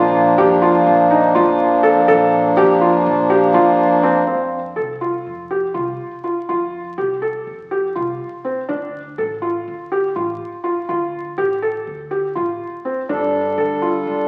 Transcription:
0.00 0.35 A#1 medium
0.00 4.25 F3 medium
0.00 4.25 A#3 medium
0.00 4.25 D4 medium
0.00 0.20 F4 medium
0.38 0.84 F2 medium
0.38 0.53 G4 medium
0.62 0.93 F4 medium
0.87 1.33 A#1 medium
1.10 1.26 D#4 medium
1.35 2.05 F2 medium
1.35 1.66 F4 medium
1.83 1.99 A4 medium
2.08 2.54 A#1 medium
2.08 2.39 A4 medium
2.57 3.04 F2 medium
2.57 2.72 G4 medium
2.81 3.12 F4 medium
3.07 3.52 A#1 medium
3.30 3.45 G4 medium
3.54 4.24 F2 medium
3.54 3.85 F4 medium
4.03 4.19 C4 medium
4.27 4.74 F2 medium
4.27 4.58 C4 medium
4.76 5.23 C2 medium
4.76 4.92 A4 soft
5.01 5.32 F4 soft
5.27 5.72 F2 medium
5.51 5.66 G4 soft
5.74 5.98 C2 medium
5.74 6.05 F4 soft
6.24 6.39 F4 soft
6.49 6.95 F2 medium
6.49 6.80 F4 medium
6.98 7.44 C2 medium
6.98 7.13 G4 medium
7.22 7.53 A4 medium
7.47 7.93 F2 medium
7.71 7.87 G4 medium
7.95 8.19 C2 medium
7.95 8.26 F4 soft
8.45 8.60 C4 soft
8.69 9.15 D2 medium
8.69 9.00 D4 medium
9.18 9.64 A1 medium
9.18 9.34 A4 medium
9.42 9.73 F4 medium
9.68 10.13 D2 medium
9.92 10.07 G4 medium
10.16 10.39 A1 medium
10.16 10.47 F4 medium
10.64 10.80 F4 medium
10.89 11.35 D2 medium
10.89 11.20 F4 medium
11.38 11.84 A1 medium
11.38 11.53 G4 medium
11.62 11.93 A4 medium
11.87 12.33 D2 medium
12.11 12.27 G4 soft
12.35 12.59 A1 medium
12.35 12.67 F4 medium
12.85 13.01 C4 soft
13.09 13.55 G1 medium
13.09 14.27 G3 medium
13.09 13.40 D4 medium
13.09 14.27 D4 soft
13.09 14.27 A4 medium
13.58 14.04 D2 medium
13.58 13.73 A4 medium
13.82 14.13 F4 medium
14.07 14.27 G1 medium

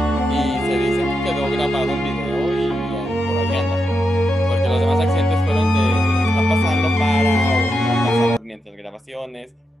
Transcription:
0.00 0.58 D2 soft
0.00 0.19 D4 soft
0.00 0.18 F#4 soft
0.00 0.58 F#5 medium
0.16 0.59 C4 soft
0.16 0.58 D4 soft
0.57 2.85 C#2 soft
0.57 1.03 G#4 soft
0.57 2.67 F5 medium
0.61 1.05 F4 soft
1.02 1.46 C#4 soft
1.02 1.45 F4 soft
1.43 1.87 F4 soft
1.43 1.90 G#4 soft
1.86 2.26 C#4 soft
1.86 2.25 F4 soft
2.26 2.72 F4 soft
2.26 2.71 G#4 soft
2.70 3.10 C#4 soft
2.70 3.07 F4 soft
3.07 7.67 F#2 soft
3.07 3.52 A#3 soft
3.07 3.51 A#4 soft
3.07 3.84 A#5 medium
3.49 3.92 C#4 soft
3.49 3.89 C#5 soft
3.87 4.30 A#3 soft
3.87 4.30 A#4 soft
3.87 4.67 G#5 medium
4.28 4.67 C#4 soft
4.28 4.67 C#5 soft
4.65 5.10 A#3 soft
4.65 5.09 A#4 soft
4.65 5.48 F#5 medium
5.08 5.49 C#4 soft
5.08 5.49 C#5 soft
5.49 5.88 A3 soft
5.49 5.93 A4 soft
5.49 6.26 D#6 medium
5.86 6.26 C4 soft
5.91 6.29 F#4 soft
6.24 6.63 A3 soft
6.24 6.64 A4 soft
6.24 6.98 D6 medium
6.61 6.96 C4 soft
6.61 6.98 F#4 soft
6.97 7.37 A3 soft
6.97 7.36 A4 soft
6.97 7.73 C6 medium
7.34 7.70 C4 soft
7.34 7.70 F#4 soft
7.70 8.37 A#2 medium
7.70 8.08 C#4 soft
7.70 8.09 F#4 medium
7.70 8.37 G#5 medium
8.07 8.37 A#3 soft
8.07 8.37 A#4 soft

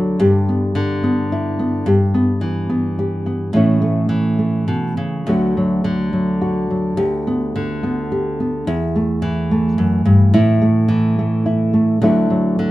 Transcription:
0.00 0.19 D2 medium
0.00 0.74 D3 medium
0.00 0.20 F#3 medium
0.00 0.16 F#4 medium
0.20 1.83 G2 medium
0.20 1.31 G4 medium
0.49 1.03 B3 medium
0.75 1.86 D3 medium
1.04 1.58 B3 medium
1.32 1.84 E4 medium
1.59 1.83 B3 medium
1.86 3.51 G2 medium
1.86 2.98 G4 medium
2.14 2.68 B3 medium
2.41 3.51 E3 medium
2.69 3.25 B3 medium
2.99 3.52 G4 medium
3.26 3.51 B3 medium
3.53 4.67 A2 medium
3.53 4.08 E3 medium
3.53 3.80 A3 medium
3.53 5.25 C#4 medium
3.53 5.26 E4 medium
3.82 4.37 A3 medium
4.09 5.23 E3 medium
4.39 5.24 A3 soft
4.68 4.97 B2 medium
4.97 5.27 C#3 medium
5.27 6.96 D2 medium
5.27 5.84 D3 medium
5.27 5.56 F#3 medium
5.27 6.99 A3 medium
5.27 6.40 F#4 medium
5.57 6.12 F#3 medium
5.84 7.54 D3 medium
6.13 6.69 F#3 medium
6.42 6.95 F#4 medium
6.70 6.99 F#3 medium
6.97 8.66 D2 medium
6.97 8.10 G4 medium
7.27 7.83 B3 medium
7.56 8.67 D3 medium
7.83 8.39 B3 medium
8.12 8.64 G4 medium
8.40 8.64 B3 medium
8.67 9.78 E2 medium
8.67 10.34 E4 medium
8.96 9.51 A3 medium
9.22 10.88 E3 medium
9.51 10.61 A3 medium
9.78 10.05 F#2 medium
10.05 10.33 G2 medium
10.34 12.04 A2 medium
10.34 11.45 E4 medium
10.62 11.18 A3 medium
10.88 12.00 E3 medium
11.19 11.73 A3 medium
11.46 12.00 E4 medium
11.73 12.02 A3 medium
12.02 12.71 D2 medium
12.02 12.58 D3 medium
12.02 12.29 F#3 medium
12.02 12.71 A3 medium
12.02 12.71 E4 medium
12.30 12.71 F#3 medium
12.59 12.71 D3 medium

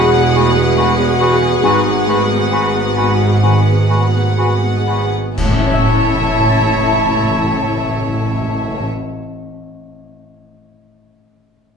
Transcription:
0.00 1.59 E1 loud
0.00 1.59 E2 loud
0.00 1.65 E2 loud
0.00 0.27 B2 medium
0.00 1.66 E3 loud
0.00 1.47 G#3 medium
0.00 2.06 G#3 medium
0.00 0.37 A3 medium
0.00 0.16 B3 medium
0.00 0.33 B3 medium
0.00 1.66 E4 medium
0.00 0.10 F#4 medium
0.00 0.77 F#4 medium
0.00 1.18 F#4 medium
0.00 4.94 F#4 medium
0.00 0.75 G#4 medium
0.00 1.42 G#4 medium
0.00 5.09 G#4 loud
0.00 0.10 B4 medium
0.00 5.10 B4 medium
0.00 5.09 F#5 medium
0.16 0.48 B3 medium
0.34 0.56 A3 medium
0.34 2.95 B3 medium
0.34 0.52 F#4 medium
0.34 0.52 B4 medium
0.34 0.45 G#5 medium
0.57 0.90 B3 medium
0.76 1.11 F#4 medium
0.76 0.94 F#4 medium
0.76 4.66 G#4 medium
0.76 0.93 B4 medium
0.76 0.87 G#5 medium
0.99 1.33 B3 medium
1.19 2.51 F#4 medium
1.19 1.54 F#4 medium
1.19 1.36 F#4 medium
1.19 1.37 B4 medium
1.19 1.30 G#5 medium
1.42 1.63 G#4 medium
1.63 5.09 G#1 medium
1.63 5.42 G#2 loud
1.63 3.39 G#2 loud
1.63 5.10 G#2 loud
1.63 4.95 B3 medium
1.63 1.81 F#4 medium
1.63 1.81 B4 medium
1.63 1.73 G#5 medium
1.85 2.20 B3 medium
2.06 3.88 G#3 medium
2.06 2.29 A3 medium
2.06 2.24 F#4 medium
2.06 2.25 B4 medium
2.06 2.17 G#5 medium
2.29 2.65 B3 medium
2.51 4.36 F#4 medium
2.51 2.88 F#4 medium
2.51 2.69 F#4 medium
2.51 2.68 B4 medium
2.51 2.62 G#5 medium
2.74 3.10 B3 medium
2.96 4.86 B3 medium
2.96 3.34 F#4 medium
2.96 3.14 F#4 medium
2.96 3.13 B4 medium
2.96 3.07 G#5 medium
3.21 3.57 G#4 medium
3.43 5.42 D#3 medium
3.43 3.80 D#3 medium
3.43 3.59 F#4 medium
3.43 3.59 B4 medium
3.43 3.54 G#5 medium
3.67 4.04 B3 medium
3.89 5.42 G#3 medium
3.89 4.13 A3 medium
3.89 4.06 F#4 medium
3.89 4.06 B4 medium
3.89 4.00 G#5 medium
4.13 4.52 B3 medium
4.37 5.42 F#4 medium
4.37 4.54 F#4 medium
4.37 4.78 F#4 medium
4.37 4.54 B4 medium
4.37 4.49 G#5 medium
4.63 5.03 B3 medium
4.87 5.42 B3 medium
4.87 5.29 F#4 medium
4.87 5.05 F#4 medium
4.87 5.04 B4 medium
4.87 4.99 G#5 medium
5.14 5.39 G#4 medium
5.37 8.84 A1 medium
5.37 9.28 A2 medium
5.37 5.45 A2 medium
5.37 8.85 A2 medium
5.37 8.86 C#4 medium
5.37 8.84 E4 medium
5.37 8.86 E4 medium
5.37 8.84 C#5 medium
5.37 8.85 C#5 medium
5.37 8.84 E5 medium
5.37 8.85 A5 medium
5.37 concert bass drum medium
5.37 crash medium
5.45 5.51 A2 medium
5.45 8.91 A3 medium
5.45 8.92 A3 medium
5.51 5.56 A2 medium
5.51 8.98 C#4 medium
5.51 8.99 C#4 medium
5.56 5.63 A2 medium
5.56 9.05 E4 medium
5.56 9.06 E4 medium
5.63 5.69 A2 medium
5.63 9.13 A4 medium
5.63 9.13 C#5 medium
5.69 5.75 A2 medium
5.69 9.19 E5 medium
5.74 5.81 A2 loud
5.74 9.20 E5 medium
5.81 5.87 A2 medium
5.87 5.94 A2 medium
5.94 6.00 A2 medium
6.00 6.07 A2 medium
6.07 6.13 A2 medium
6.14 6.21 A2 medium
6.21 6.27 A2 medium
6.27 6.33 A2 medium
6.33 6.40 A2 medium
6.40 6.46 A2 medium
6.46 6.53 A2 medium
6.53 6.59 A2 medium
6.59 6.66 A2 medium
6.66 6.72 A2 medium
6.72 6.78 A2 medium
6.78 6.84 A2 medium
6.84 6.91 A2 medium
6.91 6.97 A2 medium
6.97 7.04 A2 medium
7.04 7.10 A2 medium
7.10 7.17 A2 medium
7.17 7.24 A2 medium
7.24 7.31 A2 medium
7.31 7.37 A2 medium
7.37 7.44 A2 medium
7.44 7.50 A2 loud
7.51 7.57 A2 medium
7.57 7.63 A2 medium
7.63 7.70 A2 medium
7.70 7.76 A2 medium
7.76 7.83 A2 medium
7.83 7.89 A2 medium
7.89 7.95 A2 medium
7.95 8.01 A2 medium
8.02 8.08 A2 medium
8.08 8.14 A2 medium
8.14 8.21 A2 medium
8.21 8.27 A2 medium
8.27 8.34 A2 medium
8.34 8.41 A2 medium
8.41 8.48 A2 medium
8.48 8.54 A2 medium
8.54 8.61 A2 medium
8.61 8.67 A2 medium
8.67 8.74 A2 medium
8.74 8.80 A2 medium
8.80 8.86 A2 medium

